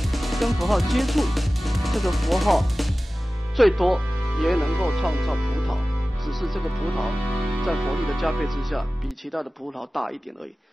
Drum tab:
RD |x-x-x-x-x-xxx-x-|x-x-x-x-xxx-xx-x|----------------|----------------|
SD |-oooo--o-oooo-o-|-o-oooooooo--o--|----------------|----------------|
BD |o----o--o------o|--o--------o--o-|----------------|----------------|

RD |----------------|----------------|
SD |----------------|----------------|
BD |----------------|----------------|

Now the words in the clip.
跟佛号接触，这个佛号最多也能够创造葡萄，只是这个葡萄在佛力的加倍之下，比其他的葡萄大一点而已。